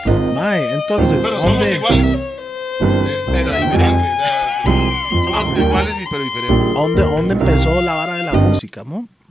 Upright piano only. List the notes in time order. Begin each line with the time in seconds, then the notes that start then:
0.07 G#1 G#2 D#3 G#3 C4 F4
0.97 D#1 D#2 D#3 G#3 C4 F4
1.43 G#1 G#2
1.89 C2 C3 E3 A#3 C4 G4
2.81 G1 G2 E3 A#3 C4 G4
3.28 C2 C3
3.56 D2
3.61 D#2
3.67 E2
3.72 F2 F3 G#3 C4 G4
4.67 C2 C3 F3 G#3 C4 G4
5.12 F2 F3
5.41 C2
5.46 C#2
5.52 D2
5.58 D#2 D#3 G3 A#3 G4
6.49 A#1 A#2 D#3 G3 A#3 G4
6.95 D#2 D#3
7.24 A1
7.30 A#1
7.35 B1
7.40 C2 C3 D#3 G3 C4 G4
8.32 G1 G2 D#3 G3 C4 G4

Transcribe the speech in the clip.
Mae, entonces, Pero somos ¿dónde, iguales por dentro, Pero o sea, diferentes. sangre, o sea, somos iguales y pero diferentes. ¿a dónde, dónde empezó la vara de la música, mo?